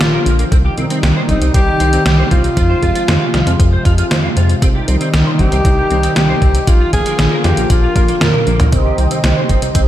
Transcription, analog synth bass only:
0.00 A#1
0.26 A#1
0.52 C2
0.77 C2
1.03 C2
1.29 G1
1.42 C2
1.54 C2
1.80 C2
2.06 C2
2.31 C2
2.57 F2
2.83 F2
3.08 F2
3.34 C2
3.47 F2
3.60 F2
3.85 F2
4.11 F2
4.37 F2
4.62 C2
4.88 C2
5.14 C2
5.39 G1
5.52 C2
5.65 C2
5.91 C2
6.16 C2
6.42 C2
6.68 A#1
6.93 A#1
7.19 A#1
7.44 F2
7.57 A#1
7.70 A#1
7.96 A#1
8.21 F2
8.47 A#1
8.73 C2
8.98 C2
9.24 C2
9.49 G1
9.62 C2
9.75 C2

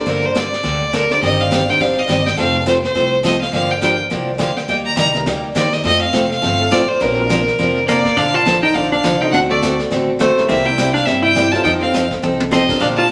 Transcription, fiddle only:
Already playing: D5
0.09 A#4
0.26 C5
0.36 D5
0.95 A#4
1.12 D5
1.23 D#5
1.41 F5
1.70 G5
1.81 F5
1.99 D#5
2.26 G5
2.38 F5
2.68 C5
2.84 C5
3.25 D#5
3.41 F5
3.53 F5
3.71 G5
3.83 G5
4.41 F5
4.57 G5
4.69 G5
4.86 A#5
4.98 A#5
5.57 D5
5.73 D#5
5.86 D#5
6.02 F5
6.31 F5
6.71 D5
6.88 C5
7.01 A#4
7.88 D5
8.18 F5
8.35 A5
8.63 G5
8.75 F5
8.92 F5
9.21 G5
9.32 F#5
9.50 D5
10.20 C5
10.48 E5
10.66 G5
10.94 F5
11.05 E5
11.22 G5
11.51 A5
11.63 G5
11.81 F5
12.52 D#5
12.80 F5
12.97 A5

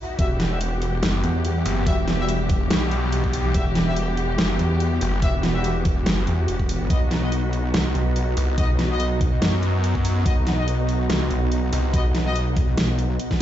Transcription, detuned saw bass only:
1.03 F#1
1.66 F#1
2.71 B1
4.38 F#1
5.01 F#1
6.06 F#1
7.74 C2
8.37 C2
9.42 F#2
11.10 C2
11.73 C2

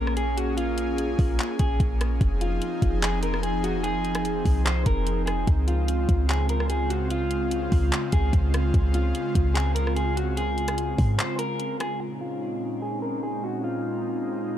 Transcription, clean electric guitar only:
Already playing: A#4
0.17 G#4
0.37 F#4
0.57 F4
1.60 G#4
2.41 F4
3.03 G#4
3.23 A#4
3.43 G#4
3.64 F#4
3.83 G#4
4.65 C5
4.86 A#4
5.26 G#4
5.68 F4
6.29 G#4
6.50 A#4
6.69 G#4
6.90 F#4
7.11 F4
8.13 G#4
8.95 F4
9.54 G#4
9.75 A#4
9.96 G#4
10.16 F#4
10.37 G#4
11.18 C5
11.39 A#4
11.80 G#4
12.21 F4
12.82 G#4
13.02 A#4
13.23 G#4
13.44 F#4
13.64 F4

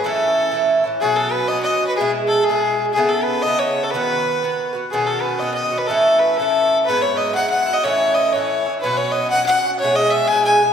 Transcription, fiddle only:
0.05 A4
1.00 G#4
1.16 A4
1.32 B4
1.48 D#5
1.63 D#5
1.87 B4
1.96 G#4
2.28 A4
2.44 G#4
2.93 G#4
3.09 A4
3.24 B4
3.42 D#5
3.59 C#5
3.83 A4
3.91 B4
4.91 G#4
5.07 A4
5.21 B4
5.39 D#5
5.54 D#5
5.78 B4
5.87 A4
6.19 B4
6.33 B4
6.37 A4
6.86 B4
7.01 C#5
7.17 D#5
7.35 F#5
7.50 F#5
7.74 D#5
7.84 C#5
8.14 D#5
8.32 C#5
8.81 B4
8.97 C#5
9.12 D#5
9.30 F#5
9.46 F#5
9.79 C#5
9.95 D#5
10.11 E5
10.28 G#5
10.45 G#5

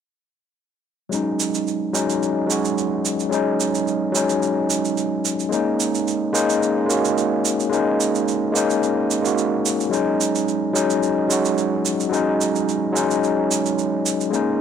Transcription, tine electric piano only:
1.09 F#3 G#3 C#4
1.14 D#4
1.93 F#3 G#3 C#4 D#4
2.46 F#3 G#3 C#4
2.52 F#4
3.29 F#3 G#3 C#4
3.34 D#4
4.12 F#3 G#3 C#4
4.17 D#4
5.49 G#3 A#3 C#4
5.54 D#4
6.33 G#3 A#3 C#4 D#4
6.86 G#3 A#3 C#4
6.91 F#4
7.69 G#3 A#3 C#4
7.74 D#4
8.52 G#3 A#3 C#4
8.57 D#4
9.21 G#3 A#3 C#4
9.26 F#4
9.89 F#3 G#3 C#4
9.94 D#4
10.73 F#3 G#3 C#4 D#4
11.27 F#3 G#3 C#4
11.32 F#4
12.09 F#3 G#3 C#4
12.14 D#4
12.92 F#3 G#3 C#4
12.97 D#4
14.31 G#3 A#3 C#4
14.35 D#4

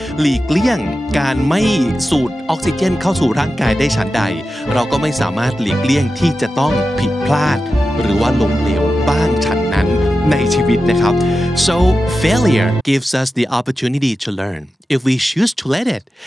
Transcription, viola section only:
0.08 A4
0.59 A4
0.84 A4
1.11 A4
1.37 A4
1.62 G#4
1.86 G#4
2.12 G#4
2.63 G#4
2.88 G#4
3.14 G#4
3.39 G#4
3.64 A4
3.91 A4
4.16 A4
4.68 A4
4.94 A4
5.19 A4
5.44 A4
5.69 B4
5.94 B4
6.20 B4
6.71 B4
6.95 B4
7.21 B4
7.46 B4
7.71 F4
7.97 A4
8.22 F4
8.49 A4
8.75 F4
9.00 A4
9.26 F4
9.50 A4
9.75 F4
10.03 G#4
10.28 F4
10.55 G#4
10.80 F4
11.06 G#4
11.31 F4
11.57 G#4
11.82 A4
12.06 C5
12.31 A4
12.58 C5

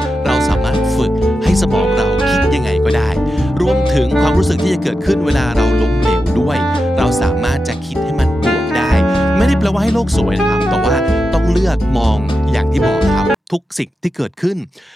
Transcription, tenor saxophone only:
0.06 C4
0.28 D4
0.55 C4
1.73 B3
2.21 C#4
3.66 C4
4.14 D4
5.57 F4
6.05 A4
6.54 D4
6.78 C4
7.00 B3
8.46 F4
8.71 D#4
8.93 C#4
10.39 G#4
10.66 F#4
10.89 E4
12.82 E4
13.07 D4
13.29 C#4

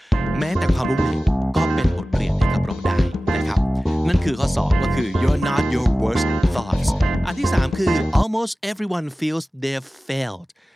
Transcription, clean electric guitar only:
0.12 G#3 D#4 F4 C5
0.55 G#3 D#4 F4 C5
0.83 G#3 D#4 F4 C5
0.97 G#3 D#4 F4 C5
1.12 muted clean electric guitar stroke
1.26 muted clean electric guitar stroke
1.41 muted clean electric guitar stroke
1.56 G#3 D#4 F4 C5
1.70 G#3 D#4 F4 C5
1.98 muted clean electric guitar stroke
2.27 muted clean electric guitar stroke
2.40 G#3 D#4 F4 C5
2.55 muted clean electric guitar stroke
2.70 muted clean electric guitar stroke
2.84 G#3 D#4 F4 C5
3.12 muted clean electric guitar stroke
3.27 G#3 D#4 F4 C5
3.42 muted clean electric guitar stroke
3.56 muted clean electric guitar stroke
3.71 muted clean electric guitar stroke
4.00 muted clean electric guitar stroke
4.14 muted clean electric guitar stroke
4.29 muted clean electric guitar stroke
4.58 muted clean electric guitar stroke
4.71 G#3 D#4 F4 C5
5.00 muted clean electric guitar stroke
5.14 G#3 D#4 F4 C5
5.28 muted clean electric guitar stroke
5.42 G#3 D#4 F4 C5
5.57 G#3 D#4 F4 C5
5.86 muted clean electric guitar stroke
6.00 muted clean electric guitar stroke
6.14 G#3 D#4 F4 C5
6.29 G#3 D#4 F4 C5
6.44 muted clean electric guitar stroke
6.59 muted clean electric guitar stroke
6.87 muted clean electric guitar stroke
7.01 G#3 D#4 F4 C5
7.15 muted clean electric guitar stroke
7.29 muted clean electric guitar stroke
7.43 G#3 D#4 F4 C5
7.72 muted clean electric guitar stroke
7.86 G#3 D#4 F4 C5
8.01 muted clean electric guitar stroke
8.15 muted clean electric guitar stroke

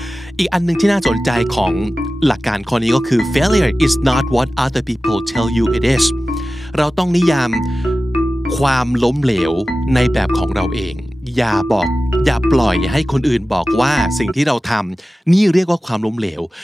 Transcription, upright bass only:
Already playing: B1
1.05 B1
3.20 B1
5.36 B1
7.53 B1
9.69 B1
11.82 B1
13.97 B1

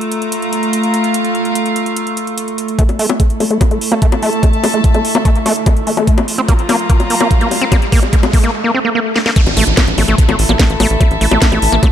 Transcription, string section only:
Already playing: F4 A#5
0.34 F5
2.79 E4
3.13 A4
3.86 E5
3.92 A5
6.07 F4
6.38 A#5
6.64 F5
9.36 E4
9.52 A4
10.03 E5
10.84 A5

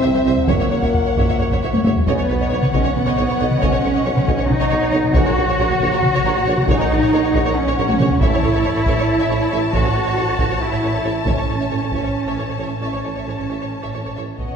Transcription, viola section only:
0.03 C5
0.14 C5
0.26 C5
0.48 C#5
0.60 C#5
0.72 C#5
0.83 C#5
1.06 C#5
1.17 C#5
1.29 C#5
1.39 C#5
1.52 C#5
1.63 C#5
1.74 C#5
1.86 C#5
2.08 C#5
2.18 C#5
2.29 C#5
2.41 C#5
2.53 C#5
2.62 C#5
2.73 C#5
2.84 C#5
3.06 C#5
3.17 C#5
3.29 C#5
3.40 C#5
3.61 C#5
3.71 C#5
3.83 C#5
3.94 C#5
4.05 C#5
4.17 C#5
4.28 C#5
4.39 C#5
4.60 C#5
4.70 C#5
4.81 C#5
4.92 C#5
5.14 C#5
5.25 C#5
5.37 C#5
5.48 C#5
5.60 C#5
5.70 C#5
5.82 C#5
5.93 C#5
6.16 C#5
6.26 C#5
6.36 C#5
6.47 C#5
6.70 C#5
6.80 C#5
6.91 C#5
7.03 C#5
7.14 C#5
7.25 C#5
7.36 C#5
7.46 C#5
7.68 C#5
7.79 C#5
7.90 C#5
8.01 C#5
8.22 C#5
8.33 C#5
8.43 C#5
8.54 C#5
8.65 C#5
8.77 C#5
8.87 C#5
8.99 C#5
9.19 C#5
9.29 C#5
9.40 C#5
9.50 C#5
9.73 C#5
9.84 C#5
9.95 C#5
10.05 C#5
10.15 C#5
10.27 C#5
10.38 C#5
10.50 C#5
10.71 C#5
10.83 C#5
10.94 C#5
11.04 C#5
11.26 C#5
11.38 C#5
11.49 C#5
11.60 C#5
11.71 C#5
11.82 C#5
11.94 C#5
12.04 C#5
12.27 C#5
12.38 C#5
12.48 C#5
12.60 C#5
12.81 C#5
12.93 C#5
13.05 C#5
13.15 C#5
13.27 C#5
13.38 C#5
13.50 C#5
13.61 C#5
13.82 C#5
13.94 C#5
14.05 C#5
14.17 C#5
14.39 C#5

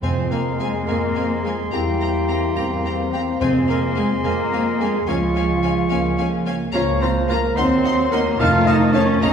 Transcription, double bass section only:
0.03 F2
0.88 F2
1.72 E2
2.57 E2
3.41 F2
4.24 F2
5.08 C#2
5.91 C#2
6.74 C#2
7.57 D#2
8.40 F2
9.22 A#1

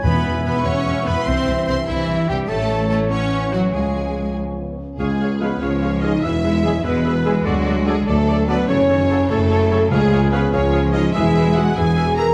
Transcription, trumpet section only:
0.04 E5
2.49 C#5
5.40 G#4
6.03 G#4
6.64 G#4
7.25 G#4
7.87 A4
8.48 A4
9.10 A4
9.71 A4
9.91 G#4
10.52 G#4
11.14 G#4
11.76 G#4

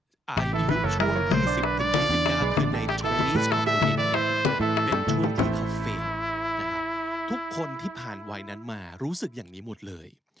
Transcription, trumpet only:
0.38 G4
0.54 A4
0.69 B4
0.85 A4
1.00 A#4
1.33 C5
1.64 B4
1.79 D5
2.89 G4
3.04 A4
3.36 B4
3.51 A4
3.66 E5
3.98 D5
4.14 C5
4.45 B4
4.61 A4
5.39 E4

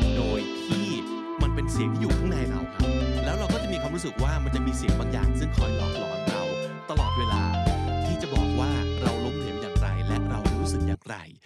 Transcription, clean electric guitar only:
0.71 A2 G3 C4 E4
2.09 A2 G3 C4 E4
3.49 A2 G3 C4 E4
4.88 A2 G3 C4 E4
6.27 F3 C4 D#4 A4
7.66 F3 C4 D#4 A4
9.05 E3 G#3 D4 G4
10.45 E3 G#3 D4 G4

